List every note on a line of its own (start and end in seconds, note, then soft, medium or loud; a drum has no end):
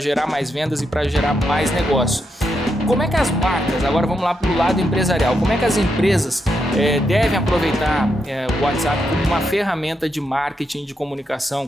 0.16 snare medium
0.28 snare medium
0.41 high tom medium
0.66 mid tom medium
0.79 mid tom medium
0.92 floor tom medium
1.05 floor tom loud
1.15 1.28 C#1 loud
1.15 1.28 C#2 medium
1.15 1.28 G#2 medium
1.15 kick loud
1.15 china medium
1.29 1.40 C#1 medium
1.29 1.41 C#2 medium
1.29 1.41 G#2 medium
1.41 1.64 F#1 medium
1.41 1.65 F#2 medium
1.41 1.66 C#3 loud
1.41 1.66 F#3 loud
1.41 kick loud
1.65 1.77 G#1 loud
1.65 1.78 G#2 medium
1.65 1.78 D#3 loud
1.65 snare loud
1.65 china medium
1.78 1.90 D1 medium
1.78 1.91 D2 medium
1.78 1.91 A2 medium
1.78 kick loud
1.91 2.15 C#1 medium
1.91 2.11 C#2 medium
1.91 2.12 G#2 medium
2.16 china medium
2.41 2.52 A1 medium
2.41 2.54 A2 loud
2.41 2.54 E3 loud
2.41 kick medium
2.53 2.65 E1 medium
2.53 2.66 E2 medium
2.53 2.67 B2 loud
2.65 2.76 C#1 medium
2.65 2.79 C#2 medium
2.65 2.79 G#2 medium
2.65 snare loud
2.65 china medium
2.77 2.90 C#1 medium
2.77 2.91 C#2 medium
2.77 2.91 G#2 medium
2.91 3.15 C#1 medium
2.91 3.12 C#2 medium
2.91 3.12 G#2 medium
3.17 3.27 C#1 medium
3.17 3.28 C#2 medium
3.17 3.29 G#2 loud
3.17 kick loud
3.17 china medium
3.28 3.41 C#1 medium
3.28 3.41 C#2 medium
3.28 3.42 G#2 medium
3.42 3.65 F#1 medium
3.42 3.66 F#2 medium
3.42 3.67 C#3 loud
3.42 3.67 F#3 loud
3.42 kick loud
3.65 3.78 G#1 loud
3.65 3.79 G#2 loud
3.65 3.79 D#3 loud
3.65 snare loud
3.65 china medium
3.79 3.88 D1 loud
3.79 3.92 D2 loud
3.79 3.92 A2 loud
3.79 kick loud
3.89 4.14 C#1 medium
3.93 4.13 C#2 medium
3.93 4.14 G#2 medium
4.18 china medium
4.43 4.53 A1 loud
4.43 4.55 A2 loud
4.43 4.56 E3 loud
4.43 kick loud
4.53 4.66 E1 loud
4.53 4.68 E2 loud
4.53 4.68 B2 loud
4.67 4.80 C#1 medium
4.67 4.80 C#2 medium
4.67 4.81 G#2 medium
4.67 snare loud
4.67 china medium
4.80 4.92 C#1 medium
4.80 4.93 C#2 medium
4.80 4.94 G#2 medium
4.93 5.17 C#1 medium
4.93 5.15 C#2 medium
4.93 5.15 G#2 medium
5.19 5.31 C#1 loud
5.19 5.31 C#2 loud
5.19 5.32 G#2 loud
5.19 kick loud
5.19 crash medium
5.19 china medium
5.32 5.44 C#1 medium
5.32 5.45 C#2 medium
5.32 5.45 G#2 medium
5.45 5.68 F#1 loud
5.45 5.69 F#2 loud
5.45 5.70 C#3 loud
5.45 5.70 F#3 loud
5.45 kick loud
5.69 5.81 G#1 medium
5.69 5.83 G#2 medium
5.69 5.83 D#3 loud
5.69 snare loud
5.69 china medium
5.83 5.94 D1 loud
5.83 5.95 D2 medium
5.83 5.95 A2 medium
5.83 kick loud
5.94 6.18 C#1 medium
5.94 6.16 C#2 medium
5.94 6.17 G#2 medium
6.21 china medium
6.46 6.57 A1 medium
6.46 6.58 A2 loud
6.46 6.59 E3 loud
6.46 kick medium
6.57 6.70 E1 medium
6.57 6.71 E2 medium
6.57 6.71 B2 loud
6.70 6.82 C#1 medium
6.70 6.85 C#2 medium
6.70 6.85 G#2 medium
6.70 snare loud
6.70 china medium
6.83 6.95 C#1 medium
6.83 6.97 C#2 medium
6.83 6.97 G#2 medium
6.95 7.19 C#1 medium
6.95 7.17 C#2 medium
6.95 7.17 G#2 medium
7.22 7.33 C#1 medium
7.22 7.33 C#2 medium
7.22 7.34 G#2 loud
7.22 kick loud
7.22 china medium
7.34 7.46 C#1 medium
7.34 7.46 C#2 medium
7.34 7.47 G#2 medium
7.47 7.71 F#1 medium
7.47 7.71 F#2 loud
7.47 7.72 C#3 loud
7.47 7.72 F#3 loud
7.47 kick loud
7.72 7.84 G#1 loud
7.72 7.84 G#2 loud
7.72 7.85 D#3 loud
7.72 snare loud
7.72 china medium
7.86 7.95 D1 loud
7.86 7.97 D2 medium
7.86 7.98 A2 medium
7.86 kick loud
7.96 8.20 C#1 medium
7.96 8.18 C#2 medium
7.96 8.19 G#2 medium
8.24 china medium
8.49 8.60 A1 medium
8.49 8.61 A2 loud
8.49 8.61 E3 loud
8.49 kick loud
8.61 8.72 D1 medium
8.61 8.73 D2 medium
8.61 8.73 A2 loud
8.73 8.83 A1 medium
8.73 8.86 A2 loud
8.73 8.86 E3 loud
8.73 snare medium
8.84 9.08 C#1 medium
8.84 9.11 C#2 medium
8.84 9.11 G#2 medium
8.88 9.11 C#3 medium
9.00 mid tom medium
9.10 9.22 F#1 medium
9.10 9.24 F#2 medium
9.10 9.24 C#3 medium
9.10 floor tom medium
9.25 9.48 C#1 loud
9.25 9.44 C#2 medium
9.25 9.45 G#2 loud
9.25 9.45 C#3 loud
9.25 kick loud
9.25 crash medium